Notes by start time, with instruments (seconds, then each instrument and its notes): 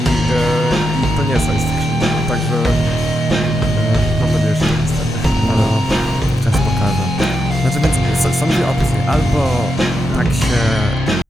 0.05 picked electric bass D#1, distorted electric guitar D#2 A#2 D#3, tonewheel organ D#3 A#3 F4, lead electric guitar A#5, kick, crash
0.23 snare
0.38 open hi-hat
0.70 picked electric bass G#1, snare, open hi-hat
1.03 kick, open hi-hat
1.35 picked electric bass D#1, distorted electric guitar D#2 A#2 D#3, lead electric guitar G5, kick, open hi-hat
1.68 open hi-hat
2.00 picked electric bass A#1, snare, open hi-hat
2.32 open hi-hat
2.65 picked electric bass D#1, distorted electric guitar D#2 A#2 D#3, lead electric guitar D#5, kick, open hi-hat
2.83 snare
2.98 open hi-hat
3.29 picked electric bass G#1, lead electric guitar D#5, snare, open hi-hat
3.62 kick, open hi-hat
3.94 picked electric bass D#1, distorted electric guitar D#2 A#2 D#3, kick, open hi-hat
4.27 open hi-hat
4.60 picked electric bass E1, snare, open hi-hat
4.92 open hi-hat
5.23 picked electric bass F1, distorted electric guitar F2 C3 F3, tonewheel organ F3 G3 C4, lead electric guitar A#5, kick, open hi-hat
5.57 open hi-hat
5.89 picked electric bass A#1, snare, open hi-hat
6.22 kick, open hi-hat
6.53 picked electric bass F1, distorted electric guitar F2 C3 F3, lead electric guitar G#5, kick, open hi-hat
6.86 open hi-hat
7.18 picked electric bass C2, lead electric guitar G5, snare, open hi-hat
7.51 lead electric guitar F5, open hi-hat
7.83 picked electric bass F1, distorted electric guitar F2 C3 F3, tonewheel organ A#3, kick, open hi-hat
8.02 snare
8.16 open hi-hat
8.48 picked electric bass A#1, snare, open hi-hat
8.80 kick, open hi-hat
9.11 picked electric bass F1, distorted electric guitar F2 C3 F3, kick, open hi-hat
9.45 open hi-hat
9.77 picked electric bass A#1, snare, open hi-hat
10.10 high tom
10.26 kick
10.41 picked electric bass C1, distorted electric guitar C2 G2 C3, tonewheel organ C4 G4 C5, kick, crash
11.06 picked electric bass F1, distorted electric guitar F2 C3 F3, tonewheel organ F3 G4, snare, open hi-hat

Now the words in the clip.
I, e, I to nie jest science fiction, także e, mam nadzieję, że się tak nie stanie. Ale No, czas pokaże. Znaczy, więc są dwie opcje. Albo tak się